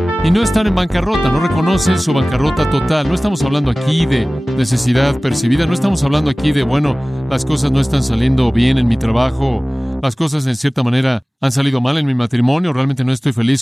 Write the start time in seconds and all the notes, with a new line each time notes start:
Already playing: F3 A3 C4 F4 A4
0.07 A4
0.19 F1
0.42 G1 A4
0.66 F1
0.90 G1
1.14 F1 F3 A3 C4 F4 G4 A4
1.38 F4
1.49 G1 F3 A3 C4 F4 A4
1.62 G4
1.74 F1
1.85 F2 A4
2.09 F3 A3 C4 F4 A4
2.21 F2 G4
2.33 A1
2.45 F1 F4
2.57 G1 A4
2.81 B1
3.04 C2 G3 C4 D4 G4
3.40 D2 G3 C4 D4 G4
3.64 C2
3.76 C3 G3 C4 D4 G4
4.00 C2
4.11 G3 C4 D4 G4
4.24 D2
4.47 C2 G3 C4 D4 G4
4.71 B1
4.95 C2 G3 C4 D4 G4
5.30 D2 G3 C4 D4 E4
5.54 C2
5.66 C3 G3 C4 D4 G4
5.90 C2
6.02 G3 C4 D4 G4
6.14 D2
6.38 C2 G3 C4 D4 A4
6.62 B1
6.83 C2 G3 C4 E4
6.87 G4